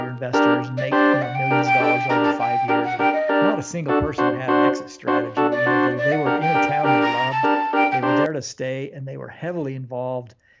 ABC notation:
X:1
M:4/4
L:1/16
Q:1/4=202
K:Gm
V:1 name="Flute"
z8 z2 d2 d4 | ^f2 g4 g6 b2 a2 | g4 g2 ^f2 g2 e2 d3 z | z16 |
z8 z2 d6 | d2 ^f4 g6 g2 b2- | b2 a6 g2 g2 b3 z |]
V:2 name="Transistor combo organ"
z4 [DGB]2 z6 [DGc]2 z2 | z4 [DGB]2 z2 [DGA]2 z2 [DGB]2 z2 | z4 [DGB]2 z2 [DGB]2 z2 [DGB]2 z2 | z4 [D^FA]2 z2 [DFc]2 z2 [DFc]2 z2 |
z4 [D^Fc]2 z2 [DFA]2 z2 [DFc]2 z2 | z4 [DGB]2 z2 [DGB]2 z2 [DGB]2 z2 | z4 [DGB]2 z2 [DGB]2 z2 [DGc]2 z2 |]